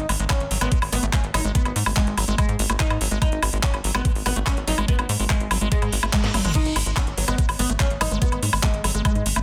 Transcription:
0.09 G#1 G#3, open hi-hat, high woodblock
0.20 G#1 G#3, closed hi-hat
0.30 B3 C#4, kick, clap, closed hi-hat, high woodblock
0.40 G#1, closed hi-hat
0.51 G#1 F#3, open hi-hat
0.61 G#1 G#3 B3, closed hi-hat, high woodblock
0.72 kick, closed hi-hat
0.82 G#1, open hi-hat, high woodblock
0.92 G#1 G#3 B3, open hi-hat
1.03 G#1 A3, closed hi-hat
1.13 G#3 C#4, kick, clap, closed hi-hat, high woodblock
1.24 G#1, closed hi-hat
1.34 G#1 F#3 D#4, open hi-hat, high woodblock
1.45 G#1 G#3, closed hi-hat
1.55 B3, kick, closed hi-hat
1.65 G#1, closed hi-hat, high woodblock
1.76 G#2 G#3, open hi-hat
1.86 G#1 G#3, high woodblock
1.97 G#3 B3, kick, clap, closed hi-hat
2.07 G#1, closed hi-hat
2.17 G#1 F#3, open hi-hat, high woodblock
2.28 G#1 G#3, closed hi-hat
2.38 G#3, kick, closed hi-hat, high woodblock
2.49 G#2, closed hi-hat
2.59 G#1 G#3, open hi-hat
2.70 G#1 A3, high woodblock
2.80 G#3 D#4, kick, clap, closed hi-hat
2.90 G#2, closed hi-hat, high woodblock
3.01 G#1 F#3, open hi-hat
3.11 G#1 G#3, closed hi-hat
3.22 G#3 D#4, kick, closed hi-hat, high woodblock
3.32 G#1, closed hi-hat
3.42 G#1 G#3, open hi-hat, high woodblock
3.53 G#1 G#3, closed hi-hat
3.63 B3 C#4, kick, clap, closed hi-hat
3.74 G#1, closed hi-hat, high woodblock
3.84 G#1 F#3, open hi-hat
3.95 G#1 G#3 B3, closed hi-hat, high woodblock
4.05 G#3, kick, closed hi-hat
4.15 G#1, open hi-hat
4.26 G#1 G#3 B3, open hi-hat, high woodblock
4.36 G#1 A3, closed hi-hat
4.47 G#3 C#4, kick, clap, closed hi-hat, high woodblock
4.57 G#1, closed hi-hat
4.67 G#1 F#3 D#4, open hi-hat
4.78 G#1 G#3, closed hi-hat, high woodblock
4.88 G#3 B3, kick, closed hi-hat
4.99 G#1, closed hi-hat, high woodblock
5.09 G#2 G#3, open hi-hat
5.20 G#1 G#3, open hi-hat
5.30 G#3 B3, kick, clap, closed hi-hat, high woodblock
5.40 G#1, closed hi-hat
5.51 G#1 F#3, open hi-hat, high woodblock
5.61 G#1 G#3, closed hi-hat
5.72 G#3, kick, closed hi-hat, reverse cymbal
5.82 G#2, closed hi-hat, high woodblock
5.92 G#1 G#3, open hi-hat
6.03 G#1 A3, high woodblock
6.13 G#3, kick, clap, closed hi-hat
6.24 G#2, snare, closed hi-hat
6.34 G#1 F#3, open hi-hat, mid tom, high woodblock
6.45 G#1 G#3, closed hi-hat, mid tom
6.55 G#3 D#4, kick, closed hi-hat, crash
6.65 G#1, closed hi-hat
6.76 G#1 G#3, open hi-hat, high woodblock
6.86 G#1 G#3, closed hi-hat
6.97 B3 C#4, kick, clap, closed hi-hat, high woodblock
7.07 G#1, closed hi-hat
7.17 G#1 F#3 B3, open hi-hat
7.28 G#1 G#3 B3, closed hi-hat, high woodblock
7.38 kick, closed hi-hat
7.49 G#1, open hi-hat, high woodblock
7.59 G#1 G#3 B3, open hi-hat
7.70 G#1 A3, closed hi-hat
7.80 G#3 C#4, kick, clap, closed hi-hat, high woodblock
7.90 G#1, closed hi-hat
8.01 G#1 F#3 B3 D#4, open hi-hat, high woodblock
8.11 G#1 G#3 B3, closed hi-hat
8.22 B3, kick, closed hi-hat
8.32 G#1, closed hi-hat, high woodblock
8.43 G#2 G#3, open hi-hat
8.53 G#1 G#3, high woodblock
8.63 G#3 B3, kick, clap
8.74 G#1, closed hi-hat
8.84 G#1 F#3 G#3, open hi-hat, high woodblock
8.95 G#1 G#3, closed hi-hat
9.05 G#3, kick, closed hi-hat, high woodblock
9.15 G#2, closed hi-hat
9.26 G#1 G#3, open hi-hat
9.36 G#1 A3, high woodblock

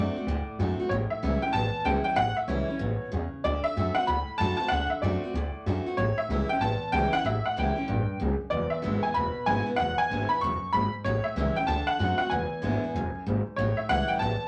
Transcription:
Already playing: F#2 D3 A3 C4 F#4 D5
0.16 C4 F#4, muted upright bass stroke
0.27 D2 A2
0.47 muted upright bass stroke
0.59 F#2 D3 A3 C4 F#4
0.80 C4 F#4, muted upright bass stroke
0.89 A1 A2 C#5
1.10 E5, muted upright bass stroke
1.23 C#2 E3 G3 C#4 E4
1.42 C#4 E4 G5, muted upright bass stroke
1.53 A1 E2 A5
1.74 muted upright bass stroke
1.84 C#2 E3 G3 C#4 E4 G5
2.04 G5, muted upright bass stroke
2.16 A1 A2 F#5
2.37 E5, muted upright bass stroke
2.48 C#2 E3 G3 C#4 E4 C#5
2.68 C#4 E4, muted upright bass stroke
2.79 A1 B2
3.02 muted upright bass stroke
3.12 E2 C#3
3.33 muted upright bass stroke
3.44 D2 D3 D5
3.64 E5, muted upright bass stroke
3.77 F#2 D3 A3 C4 F#4
3.95 C4 F#4 F#5, muted upright bass stroke
4.07 D2 A2 B5
4.28 muted upright bass stroke
4.38 F#2 D3 A3 C4 F#4 A5
4.57 C4 F#4 A5, muted upright bass stroke
4.68 D2 D3 F#5
4.90 E5, muted upright bass stroke
5.02 F#2 D3 A3 C4 F#4 D5
5.23 C4 F#4, muted upright bass stroke
5.34 D2 A2
5.55 muted upright bass stroke
5.66 F#2 D3 A3 C4 F#4
5.86 C4 F#4, muted upright bass stroke
5.97 A1 A2 C#5
6.17 E5, muted upright bass stroke
6.29 C#2 E3 G3 C#4 E4
6.49 C#4 E4 G5, muted upright bass stroke
6.60 A1 E2 A5
6.81 muted upright bass stroke
6.92 C#2 E3 G3 C#4 E4 G5
7.12 C#4 E4 F#5, muted upright bass stroke
7.24 A1 A2 E5
7.45 F#5, muted upright bass stroke
7.56 C#2 E3 G3 C#4 E4 G5
7.76 C#4 E4, muted upright bass stroke
7.88 A1 G2
8.09 muted upright bass stroke
8.20 C#2 F#2
8.41 muted upright bass stroke
8.50 E1 E2 D5
8.70 E5, muted upright bass stroke
8.82 G#1 D3 G#3 B3 E4
9.03 B3 E4 G#5, muted upright bass stroke
9.14 E1 B2 B5
9.36 muted upright bass stroke
9.46 G#1 D3 G#3 B3 E4 G#5
9.66 B3 E4, muted upright bass stroke
9.76 E1 E2 F#5
9.98 G#5, muted upright bass stroke
10.10 G#1 D3 G#3 B3 E4
10.29 B3 E4 B5, muted upright bass stroke
10.41 E1 F#2 C#6
10.62 muted upright bass stroke
10.73 G#1 G#2 B5
10.93 muted upright bass stroke
11.04 A1 A2 C#5
11.24 E5, muted upright bass stroke
11.36 C#2 E3 G3 C#4 E4
11.55 C#4 E4 G5, muted upright bass stroke
11.67 D2 D3 A5
11.87 F#5, muted upright bass stroke
11.99 F#2 D3 A3 C4 F#4
12.18 C4 F#4 F#5, muted upright bass stroke
12.30 E1 E2 G#5
12.52 muted upright bass stroke
12.62 G#1 D3 G#3 B3 E4
12.83 B3 E4, muted upright bass stroke
12.94 E1 F#2
13.15 muted upright bass stroke
13.26 G#1 G#2
13.46 muted upright bass stroke
13.56 A1 A2 C#5
13.77 E5, muted upright bass stroke
13.89 C#2 E3 G3 C#4 E4 F#5
14.08 G5, muted upright bass stroke
14.19 A1 E2 A5
14.41 muted upright bass stroke

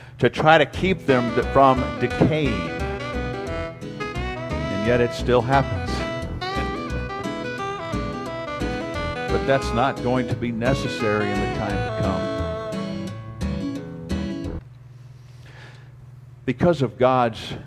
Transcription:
0.73 E1 E2
0.94 muted upright bass stroke
1.07 A1 D3 G#3 B3 E4
1.27 C#2 B3 D4 E4
1.42 B1 B2 B3
1.63 E4
1.76 D2 D3 G#3 B3 D4 E4
1.97 B3
2.10 E1 E2 B3
2.44 B1 D3 G#3 B3 D4 E4
2.65 B3 E4
2.79 C#2 B2 G3
3.00 D4
3.13 B1 D3 G#3 B3 E4
3.33 G3 B3 E4
3.46 E1 E2 E3
3.81 A1 D3 G#3 B3 E4
4.00 C#2 B3 E4 G#4
4.14 B1 B2 F#4
4.36 E4
4.49 D2 D3 G#3 B3 E4
4.70 B3 E4
4.85 E1 E2
5.18 B1 D3 G#3 B3 E4
5.39 B3 E4, muted upright bass stroke
5.52 C#2 B2 G4
5.62 E4
5.73 B3, muted upright bass stroke
5.87 B1 D3 G#3 B3 E4 G4
5.99 E4
6.07 B3 E4
6.21 E1 E2
6.42 G4
6.55 B1 D3 G#3 B3 E4
6.76 B3 E4 D5
6.88 B1 B2 B4
7.09 G4
7.23 B1 D3 G#3 B3 E4
7.44 D2 B3 E4 B4
7.58 E1 E2 G4
7.79 G#1 E4
7.92 A1 D3 G#3 B3 D4 E4
8.12 B3 E4 G4
8.26 B1 B2 E4
8.47 C#2 D4
8.60 A1 D3 G#3 B3 E4
8.80 B3 E4, muted upright bass stroke
8.94 E1 E2 D4
9.15 B3
9.28 B1 D3 G3 G#3 B3 E4
9.47 G#3 B3 E4
9.62 B1 B2
9.96 B1 D3 G#3 B3 E4
10.16 D2 B3 E4
10.31 E1 E2
10.52 G#1
10.65 A1 D3 G#3 B3 E4 C#5
10.85 B3 E4 B4, muted upright bass stroke
11.00 B1 B2 G#4
11.20 C#2 F#4
11.35 A1 D3 G#3 B3 E4
11.54 B3 E4, muted upright bass stroke
11.68 A1 A2 B3
11.89 A3, muted upright bass stroke
12.03 E2 E3 G3 C#4 E4
12.23 C#4 E4, muted upright bass stroke
12.38 E2
12.59 muted upright bass stroke
12.72 E2 E3 G3 C#4 E4
12.93 G2
13.07 A1 A2
13.28 C#2
13.41 D2 E3 G3 C#4 E4
13.60 C#4 E4, muted upright bass stroke
13.75 E2
13.96 F#2
14.09 D#2 E3 G3 C#4 E4
14.30 C#4 E4, muted upright bass stroke
14.44 E1 E2

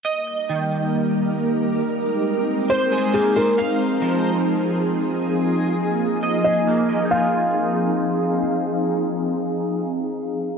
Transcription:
0.05 G3 A#3 D#4 G4 A#4 D#5 D6
0.49 D#3
1.81 G#3 C4 G#4 C5 A#5
2.70 C5
2.92 G#4
3.14 A#3 G#4
3.36 A#4 C5
3.58 F3 F4 G#4 D#5 F5 G#5
4.02 F3
5.35 F3 A#3 D#4 A#4 G#5
6.23 D#5
6.44 G#4 D#5
6.67 A#3
6.89 D#5
7.05 D#4
7.11 F3 C4 D#4 F4 G#4 F5
7.17 G#4

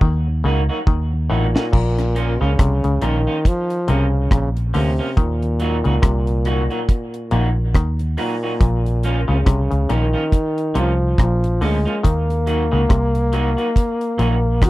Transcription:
0.01 D#2 D#3, kick
0.44 C#2 C#3 F#3 A#3 D#4 F#4
0.69 F#3 A#3 D#4 F#4
0.87 D#2 D#3, kick
1.30 A1 A2 A#2 F#3 A#3 D#4 F#4
1.55 F#3 A#3 D#4 F#4, snare
1.73 A#1 A#2, kick, crash
1.98 cross-stick, closed hi-hat
2.15 F3 A#3 C#4 F4, closed hi-hat
2.41 C#2 C#3 F3 A#3 C#4 F4
2.59 C2 C3, kick, cross-stick, closed hi-hat
2.84 C#2 C#3, closed hi-hat
3.02 A#1 A#2 D#3 F3 A#3 C#4 F4, closed hi-hat
3.27 F3 A#3 C#4 F4
3.45 F3, kick, closed hi-hat
3.70 closed hi-hat
3.88 C2 C3 C#3 F3 A#3 C#4 F4, closed hi-hat
4.31 A#1 A#2 C#3, kick, cross-stick, closed hi-hat
4.57 closed hi-hat
4.74 D2 C3 D3 F3 A#3 C#4 F4, open hi-hat
4.99 F3 A#3 C#4 F4
5.17 D#2 A#2 D#3, kick, closed hi-hat
5.42 closed hi-hat
5.60 F#3 A#3 D#4 F#4, closed hi-hat
5.84 C#2 C#3 F#3 A#3 D#4 F#4, closed hi-hat
6.02 C2 C3, kick, cross-stick, closed hi-hat
6.27 closed hi-hat
6.45 F#3 A#3 D#4 F#4, closed hi-hat
6.70 F#3 A#3 D#4 F#4, closed hi-hat
6.89 kick, closed hi-hat
7.14 closed hi-hat
7.31 A#1 A#2 F#3 A#3 D#4 F#4, closed hi-hat
7.74 D#2 D#3, kick, cross-stick, closed hi-hat
7.99 closed hi-hat
8.17 A#2 F#3 A#3 D#4 F#4, open hi-hat
8.43 F#3 A#3 D#4 F#4
8.60 A#1 A#2, kick, closed hi-hat
8.86 closed hi-hat
9.03 F3 A#3 C#4 F4, closed hi-hat
9.28 C#2 C#3 F3 A#3 C#4 F4
9.46 C2 C3, kick, cross-stick, closed hi-hat
9.71 C#2 C#3, closed hi-hat
9.89 A#1 A#2 D#3 F3 A#3 C#4 F4, closed hi-hat
10.13 F3 A#3 C#4 F4
10.32 kick, closed hi-hat
10.58 closed hi-hat
10.74 C2 C3 F3 A#3 C#4 F4, closed hi-hat
10.79 F3
11.18 A#1 A#2 F3, kick, cross-stick, closed hi-hat
11.44 closed hi-hat
11.61 D2 D3 F3 G#3 A#3 C#4 F4, open hi-hat
11.85 F3 A#3 C#4 F4, closed hi-hat
12.03 D#2 D#3 A#3, kick, closed hi-hat
12.30 closed hi-hat
12.47 F#3 A#3 D#4 F#4, closed hi-hat
12.72 C#2 C#3 F#3 A#3 D#4 F#4
12.89 C2 C3, kick, cross-stick, closed hi-hat
13.15 closed hi-hat
13.32 F#3 A#3 D#4 F#4, closed hi-hat
13.57 F#3 A#3 D#4 F#4, closed hi-hat
13.76 kick, closed hi-hat
14.01 closed hi-hat
14.18 A#1 A#2 F#3 A#3 D#4 F#4, closed hi-hat
14.62 D#2 D#3 F#4, kick, cross-stick, closed hi-hat

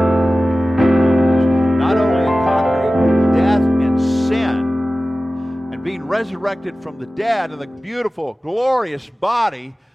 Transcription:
Already playing: F2 A3 C4 E4 G4 A4
0.78 F2 A3 C4 E4 G4
1.90 A4 E5
2.10 C5 F5
2.27 E5 A5 C6
2.46 D5 G5
2.65 C5 E5 F5
2.83 A4 E5
2.95 F2 A3
3.01 C4 E4
3.08 G4

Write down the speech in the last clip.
that He has accomplished. Not only in conquering death and sin and being resurrected from the dead in the beautiful, glorious body,